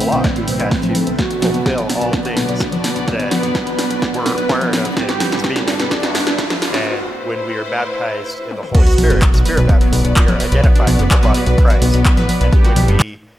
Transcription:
Already playing: A2 D3 E3 A3 C4 E4 A4 B4 E5
0.00 D4, open hi-hat
0.05 A5
0.12 B1 B3, closed hi-hat
0.24 D5, kick, snare, closed hi-hat
0.36 F#4, closed hi-hat
0.48 B1 C4, open hi-hat
0.60 B1 B4, closed hi-hat
0.71 F#3, kick, snare, open hi-hat
0.83 A1 C4, closed hi-hat, low conga
0.95 A2 E3 A3 C4, open hi-hat, low conga
1.07 B1 B3, closed hi-hat
1.18 B2 F#3 B3 D4 F#4 B4 D5, kick, snare, closed hi-hat, riser
1.31 F#4, closed hi-hat
1.39 B1 B3 B4, snare, open hi-hat, low conga
1.52 F#1 B3 B5, closed hi-hat
1.64 B3 F#5, kick, snare, closed hi-hat
1.78 B1 F#3, closed hi-hat
1.89 D4, snare, open hi-hat
2.01 B1 B3, closed hi-hat
2.13 B3 D5, kick, snare, closed hi-hat
2.25 F#4, closed hi-hat
2.37 B1 B3, snare, open hi-hat
2.49 B1 D4, closed hi-hat
2.60 F#3, kick, snare, closed hi-hat
2.72 F#1 B3, closed hi-hat, low conga
2.84 B2 F#3 B3 D4, snare, open hi-hat
2.96 B1 B3, closed hi-hat
3.08 B2 F#3 B3 D5, kick, snare, closed hi-hat
3.20 B3, closed hi-hat
3.31 B1 B3, snare, open hi-hat, low conga
3.43 F#1 B3, closed hi-hat
3.55 F#3, kick, snare, closed hi-hat
3.67 B1 B3, closed hi-hat
3.78 D4, snare, open hi-hat
3.90 B1 B3, closed hi-hat
4.02 D5, kick, snare, closed hi-hat
4.14 F#4, closed hi-hat
4.26 B1 B3, snare, open hi-hat
4.38 B1 B4, closed hi-hat
4.49 F#3, kick, snare, open hi-hat
4.61 F#1 B3, closed hi-hat, low conga
4.73 B2 F#3 B3, snare, open hi-hat, low conga
4.85 B1 B3, closed hi-hat
4.97 G2 D3 G3 B3 D4 G4 A4, kick, snare, closed hi-hat
5.09 F#4, snare, closed hi-hat
5.20 B1 B3, snare, open hi-hat, low conga
5.32 F#1 B3, snare, closed hi-hat
5.44 B3, kick, snare, closed hi-hat
5.49 G5
5.56 B1 F#3, snare, closed hi-hat
5.68 D4, snare, open hi-hat
5.79 B1 B3, snare, closed hi-hat
5.91 D4 D5, kick, snare, closed hi-hat
6.03 F#4, snare, closed hi-hat
6.15 B1 B3, snare, open hi-hat
6.27 B1 D4, snare, closed hi-hat
6.38 F#3, kick, snare, closed hi-hat
6.50 F#1 B3, snare, closed hi-hat, low conga
6.62 G2 D3 G3 D4, snare, open hi-hat
6.74 B1 B3, snare, closed hi-hat
6.85 A3 E4 B4 C5
8.51 high tom
8.63 mid tom
8.74 B2 F#3 B3 F#4 B4 D5, kick, closed hi-hat, crash, sub drop
8.87 F#4, closed hi-hat
8.98 B1 B3, open hi-hat, low conga
9.02 F#4
9.10 F#1 B3, closed hi-hat
9.17 D5
9.22 A3, kick, clap, closed hi-hat
9.34 B1 F#4, closed hi-hat
9.45 B4, open hi-hat
9.57 B1 B4, closed hi-hat
9.66 B3 B5, kick, closed hi-hat
9.81 F#3, closed hi-hat
9.93 B1 B3, open hi-hat
10.05 B1 B3, closed hi-hat
10.16 F#4, kick, clap, closed hi-hat
10.28 A1 B4, closed hi-hat, low conga
10.40 B2 F#3 B3 B4, open hi-hat
10.52 B1 B4, closed hi-hat
10.64 B2 F#3 B3, kick, closed hi-hat
10.76 D4, closed hi-hat
10.87 B1 B3, open hi-hat, low conga
10.99 F#1 B3, closed hi-hat
11.11 F#4, kick, clap, closed hi-hat
11.23 B1 B4, closed hi-hat
11.34 B4, open hi-hat
11.46 B1 B4, closed hi-hat
11.58 D4, kick, closed hi-hat
11.70 F#4, closed hi-hat
11.82 B1 B3, open hi-hat
11.94 B1 B3, closed hi-hat
12.05 B4, kick, clap, closed hi-hat
12.17 A1 B4, closed hi-hat, low conga
12.29 B2 F#3 B3 B4, open hi-hat, low conga
12.41 B1 B4, closed hi-hat
12.53 G2 D3 G3 B3 D4 G4 A4, kick, closed hi-hat
12.65 F#4, closed hi-hat
12.76 B1 B3, open hi-hat, low conga
12.88 F#1 B3, closed hi-hat

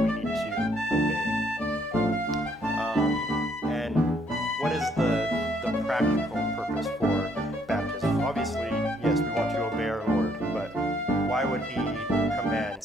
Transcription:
0.07 D5
0.23 E1 E2 E5
0.50 F5
0.57 A1 A2 G5
0.74 A5
0.91 D2 D3 F3 A3 D4 A4
1.25 A1 A2
1.59 D2 D3 D5
1.93 A1 A2 F3 A3 D4 F4 A4 F5
2.10 F5
2.27 D2 D3 A3 D4 F4
2.46 G5
2.61 A1 A2 A3 D4 F4 A5
2.95 D2 D3 G3 A3 B3 D4 G4 A4 B5
3.28 D2 D3 A3 B3 G4
3.62 D2 D3 A3 B3 G4
3.83 C#2
3.87 D2
3.92 D#2 E3 G#3 D4 E4
3.96 E2 B3 D4 G#4
4.29 B1 B2 G#3 D4 E4 B5
4.63 E2 E3 G#3 D4 E4 G#5
4.80 F#5
4.96 A1 A2 E3 A3 C#4 E4 A4 E5
5.31 E1 E2 A3 C#4 E4
5.65 A1 A2 A3 C#4 E4 E5
5.74 C#5
5.83 C#5
5.99 D2 D3 F3 A3 D4 F4 A4 D5
6.17 E5
6.33 A1 A2 A3 D4 F4 F5
6.59 F5
6.68 D2 D3 A3 D4 F4
6.76 E5
6.85 C#5
7.02 G1 G2 D3 G3 A#3 D4 G4 E5
7.36 D2 D3 A#3 D4 G4 D5
7.53 C#5
7.69 G1 G2 A#3 D4 G4 E5
7.77 D5
7.85 D5
8.02 A1 A2 E3 A3 C#4 G4 E5
8.19 F5
8.36 E1 E2 A3 C#4 G4 F5
8.52 E5
8.69 A1 A2 A3 C#4 G4 C#5
8.85 G5
9.03 D2 D3 E3 F3 A3 D4 E4 F4 F5
9.36 A1 A2 F3 D4 E4 D5
9.54 C#5
9.71 D2 D3 F3 D4 E4 A4
10.00 E5
10.05 D2 D3 F3 A3 D4 F4 A4 D5
10.40 A1 A2 F3 A3 D4 F4 A4 E5
10.74 D2 D3 F3 A3 D4 F4 A4 F5
11.08 G1 G2 D3 G3 B3 D4 G4
11.26 F5
11.42 D2 D3 G3 B3 D4 G4
11.60 E5
11.76 G1 G2 D3 G3 B3 D4 G4 G5
11.86 E5
11.94 D5
12.09 G1 G2 D3 G3 A#3 D4 G4 E5
12.28 F5
12.43 D2 D3 G3 A#3 D4 G4 G5
12.71 G5

